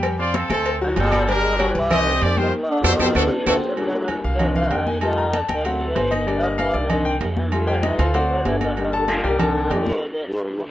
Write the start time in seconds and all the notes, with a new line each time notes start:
Already playing: F2 G3 G4 G5
0.03 cowbell, high conga, low agogo, claves
0.19 C4 F4 C5 D5 F5, high conga
0.34 C4 A4, cowbell, high conga, low timbale, low agogo
0.50 D2 A3 C4 A4 C5, cowbell, high conga, low agogo, claves
0.65 cowbell, high conga, low agogo
0.81 F#3 F#4 F#5, high conga
0.96 G1 F#3 C4 F#4 A4 F#5, cowbell, high conga, low timbale, low agogo
1.12 cowbell, high conga, low agogo, claves
1.28 G3 D4 G4 A#4 G5, cowbell, high conga, low agogo
1.44 high conga
1.59 G3 G4 G5, cowbell, high conga, low timbale, low agogo, claves
1.75 C2, cowbell, high conga
1.90 C4 G4 C5 D5 D#5, cowbell, high conga, low conga, low agogo, claves
2.06 C4 C5 D5
2.22 F2 G4 D5, cowbell, high conga, low timbale, low agogo
2.37 G3 F4 G4 C5 G5, high conga
2.69 D4
2.84 F2 C4 F4 G4 A4 C5, cowbell, high conga, high timbale, claves
2.99 F2 C4 F4 G4 A4 C5, cowbell, high conga, high timbale, claves
3.15 D2 D4 F#4 A4, cowbell, high conga, high timbale, claves
3.31 D4
3.46 D2 C4 D4 F#4 A4, cowbell, high conga, high timbale, claves
3.77 G3 A#3 D4, high conga, low agogo
3.93 high conga
4.08 high conga, low timbale, low agogo
4.24 C2 F5, high conga
4.39 D#3 C4 D4 D#5, high conga, low conga, low agogo
4.56 F5, high conga, low conga
4.71 F2 G5, high conga, low timbale, low agogo
4.86 G#5, high conga
5.01 G3 A3 F4 A5, high conga, low agogo
5.18 A#5, high conga
5.33 A5, high conga, low timbale, low agogo
5.49 D2 G5, high conga, low agogo
5.61 F#3 F5, high conga, low agogo
5.66 A3 C4 F#5
5.81 A4, high conga
5.95 G1 C5, high conga, low timbale, low agogo
6.11 D#5, high conga, low agogo
6.26 G3 A#3 D4 D5, high conga, low agogo
6.43 D#5, high conga
6.58 F5, high conga, low timbale, low agogo
6.74 C2 D5, high conga
6.86 D#3 D5
6.90 C4 D4 D#5, high conga, low conga, low agogo
7.05 G5, high conga
7.21 F2, high conga, low timbale, low agogo
7.37 high conga
7.52 G3 A3 F4, high conga, low agogo
7.67 G4 C5 G5, high conga
7.83 D#4 D#5, high conga, low timbale, low agogo
7.99 D2 F4 A4 C5 F5, high conga, low agogo
8.14 F#3 A3 C4 F#4 C5 D5 F#5, high conga, low agogo
8.30 high conga
8.45 G1 D4 F#4 A4 D5, high conga, low timbale, low agogo
8.61 high conga, low agogo
8.77 G3 A#3 D4, high conga, low agogo
8.92 A4 A5, high conga
9.08 F4 F5, high conga, low timbale, low agogo
9.24 C2 G4 A#4 D5 G5, high conga
9.39 D#3 C4 D4 A4 A5, high conga, low conga, low agogo
9.55 high conga
9.70 F2 G4 D5 D#5 G5, high conga, low timbale, low agogo
9.86 high conga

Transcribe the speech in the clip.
أن رسول الله صلى الله عليه وسلم انكفأ إلى كبشين أقرنين أملحين فذبحهما بيده.